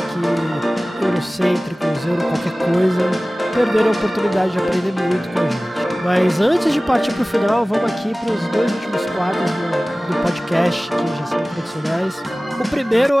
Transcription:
Already playing: fingered electric bass D2
0.00 tonewheel organ D4 F4 A4
0.23 grand piano A#3 D4 F4 A4 D5, snare, ride
0.31 tonewheel organ A#4
0.37 fingered electric bass G1, grand piano G2, tonewheel organ F3 A#3 D4 F4 A4 A#4, kick, ride
0.62 grand piano A#3 D4 F4 G4 D5, ride
0.76 fingered electric bass A1, snare, ride
1.02 fingered electric bass A#1, grand piano A#3 D4 F4 G4 D5, ride
1.09 grand piano A#3 D4 F4 G4 D5
1.16 fingered electric bass D2, kick, ride
1.41 fingered electric bass D#2, grand piano A#3 D4 F4 G4 D5, ride
1.47 grand piano A#3 D4 F4 G4 C5
1.55 fingered electric bass F#1, snare, ride
1.80 grand piano A#3 D4 F4 G4 D5, snare, ride
1.94 fingered electric bass G1, grand piano G2, tonewheel organ E3 A#3 D4 E4 C5, kick, ride
2.20 grand piano A#3 C4 E4 G4 C5, ride
2.34 fingered electric bass F1, snare, ride
2.60 fingered electric bass E1, grand piano A#3 C4 E4 G4 C5, ride
2.67 grand piano A#3 C4 E4 G4 A#4
2.73 fingered electric bass F1, tonewheel organ G3 A3 D#4 A4 C5, kick, ride
2.99 fingered electric bass A#1, grand piano A3 C4 D#4 F4 C5, ride
3.06 grand piano A3 C4 D#4 F4 C5
3.12 fingered electric bass A1, snare, ride
3.39 grand piano A3 C4 D#4 F4 C5, snare, ride
3.53 fingered electric bass F1, tonewheel organ F3 A#3 D4 F4 A#4 D5, kick, ride
3.78 grand piano D4 F4 A#4, ride
3.93 fingered electric bass A1, snare, ride
4.18 fingered electric bass G1, tonewheel organ C4 F4 A4, grand piano D4 F4 A#4, ride
4.24 grand piano D4 F4 A4
4.31 fingered electric bass F1, tonewheel organ F3 A3 C4, kick, ride
4.57 fingered electric bass A1, grand piano C4 F4 A4, ride
4.64 grand piano C4 F4 C5
4.72 fingered electric bass C2, snare, ride
4.96 grand piano C4 F4 G4, ride
5.10 fingered electric bass A#1, grand piano A#2, tonewheel organ D3 A3 C4, kick, ride
5.36 grand piano A#3 D4 F4 A4 D5, ride
5.50 fingered electric bass C2, tonewheel organ F4 A4 C5, snare, ride
5.76 fingered electric bass A1, grand piano A#3 D4 F4 A4 D5, ride
5.83 grand piano A#3 D4 F4 A4 C5, tonewheel organ F4 A4 D5
5.90 fingered electric bass C2, kick, ride
6.15 fingered electric bass A#1, tonewheel organ D3 A3 C4, grand piano A#3 D4 F4 A4 C5, ride
6.23 grand piano A#3 D4 F4 A4 C5, tonewheel organ A#4
6.29 fingered electric bass D2, tonewheel organ D4 F4 A4, snare, ride
6.55 grand piano A#3 D4 F4 A4 D5, snare, ride
6.63 tonewheel organ A#4, snare
6.69 fingered electric bass D#2, grand piano D#3, tonewheel organ F3 G3 D4 G4 A#4, kick, ride
6.94 grand piano A#3 D4 D#4 G4 D5, ride
7.09 fingered electric bass A#1, snare, ride
7.33 grand piano A#3 D4 D#4 G4 A#4, ride
7.41 grand piano A#3 D4 D#4 G4 D5
7.48 fingered electric bass C2, kick, ride
7.73 fingered electric bass D2, grand piano A#3 D4 D#4 G4 D5, ride
7.81 grand piano A#3 D4 D#4 G4 F5
7.87 fingered electric bass E2, grand piano D5 G5, snare, ride
8.14 grand piano F5 A#5, snare, ride
8.22 snare
8.28 fingered electric bass F2, tonewheel organ G3 A#3 D#4 C5, kick, ride
8.53 grand piano C4 D#4 F4 A#4 D#5, ride
8.67 fingered electric bass G2, snare, ride
8.93 grand piano C4 D#4 F4 A#4 D#5, ride
9.00 grand piano C4 D#4 F4 A#4 D#5
9.06 fingered electric bass F2, tonewheel organ G3 A3 D#4 A4 C5, kick, ride
9.32 fingered electric bass D#2, grand piano C4 D#4 F4 A4 D#5, ride
9.39 grand piano C4 D#4 F4 A4 F5
9.46 fingered electric bass A1, snare, ride
9.72 grand piano C4 D#4 F4 A4 C5, ride
9.86 fingered electric bass A#1, grand piano A#2, tonewheel organ A3 C4 D4 F4 A#4, kick, ride
10.12 grand piano A#3 D4 F4 A4 D5, ride
10.26 fingered electric bass D2, snare, ride
10.52 grand piano A#3 D4 F4 A4 D5, tonewheel organ D4 F4 A4, ride
10.58 grand piano A#3 D4 F4 A4 C5
10.66 fingered electric bass C2, kick, ride
10.91 fingered electric bass A1, grand piano A#3 D4 F4 A4 D5, ride
10.98 grand piano A#3 D4 F4 A4 F5
11.05 fingered electric bass A1, tonewheel organ D4 G4, grand piano A5, snare
11.19 high tom
11.31 grand piano A#3 D4 F4 A4 D5, mid tom
11.39 tonewheel organ G4, floor tom
11.45 fingered electric bass A#1, tonewheel organ A3 C4 D4 F4 A4, kick, crash
11.70 fingered electric bass A1, closed hi-hat
11.85 fingered electric bass C2, tonewheel organ D4 F4 A#4, snare, closed hi-hat
12.11 closed hi-hat
12.24 fingered electric bass D2, tonewheel organ F#3 C4 D#4 F#4 C5, kick, closed hi-hat
12.51 fingered electric bass D#2, closed hi-hat
12.64 fingered electric bass C2, snare, closed hi-hat
12.91 fingered electric bass A#1, tonewheel organ F4 A#4 D5, closed hi-hat
13.04 fingered electric bass G1, tonewheel organ A#3 F4 A4, kick, closed hi-hat

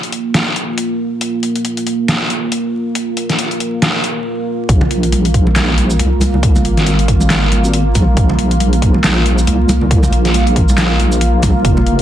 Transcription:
Already playing: ambient pad A#3 F4
0.03 closed hi-hat
0.12 closed hi-hat
0.34 snare, closed hi-hat
0.56 closed hi-hat
0.78 closed hi-hat
1.21 closed hi-hat
1.43 closed hi-hat
1.56 closed hi-hat
1.65 closed hi-hat
1.77 closed hi-hat
1.87 closed hi-hat
2.08 snare, closed hi-hat
2.30 closed hi-hat
2.52 closed hi-hat
2.95 closed hi-hat
3.17 closed hi-hat
3.30 snare, closed hi-hat
3.39 closed hi-hat
3.51 closed hi-hat
3.60 closed hi-hat
3.82 snare, closed hi-hat
4.04 closed hi-hat
4.69 wobble bass A#1, ambient pad A#3 F4, kick, closed hi-hat
4.81 muted conga, high conga, low conga
4.91 closed hi-hat
5.03 closed hi-hat
5.12 closed hi-hat, high conga
5.25 closed hi-hat
5.34 kick, closed hi-hat
5.47 high conga
5.56 snare, clap, closed hi-hat
5.78 closed hi-hat, high conga
5.90 shaker
5.99 wobble bass C2, closed hi-hat, muted conga
6.21 open hi-hat, muted conga, high conga, shaker
6.34 low conga
6.43 kick, closed hi-hat
6.56 high conga, low conga, shaker
6.65 wobble bass G#1, closed hi-hat
6.77 snare, closed hi-hat
6.87 closed hi-hat, high conga
6.99 closed hi-hat
7.08 kick, closed hi-hat
7.20 high conga, shaker
7.30 snare, clap, closed hi-hat
7.52 closed hi-hat, high conga
7.64 shaker
7.73 closed hi-hat
7.95 wobble bass A#1, kick, open hi-hat, muted conga, high conga, shaker
8.17 wobble bass A#1, kick, closed hi-hat
8.29 muted conga, high conga, low conga
8.39 closed hi-hat
8.51 closed hi-hat
8.60 closed hi-hat, high conga
8.73 closed hi-hat
8.82 kick, closed hi-hat
8.94 high conga
9.04 snare, clap, closed hi-hat
9.25 closed hi-hat, high conga
9.38 shaker
9.47 wobble bass C2, closed hi-hat, muted conga
9.69 open hi-hat, muted conga, high conga, shaker
9.81 low conga
9.91 kick, closed hi-hat
10.03 muted conga, high conga, low conga, shaker
10.13 wobble bass A#1, closed hi-hat
10.25 snare, closed hi-hat
10.34 closed hi-hat, high conga
10.47 closed hi-hat
10.56 kick, closed hi-hat
10.69 high conga, shaker
10.78 snare, clap, closed hi-hat
11.00 closed hi-hat, high conga
11.12 shaker
11.21 closed hi-hat
11.42 wobble bass A#1, kick, open hi-hat, muted conga, high conga, shaker
11.65 wobble bass F1, kick, closed hi-hat
11.77 muted conga, high conga, low conga
11.87 closed hi-hat

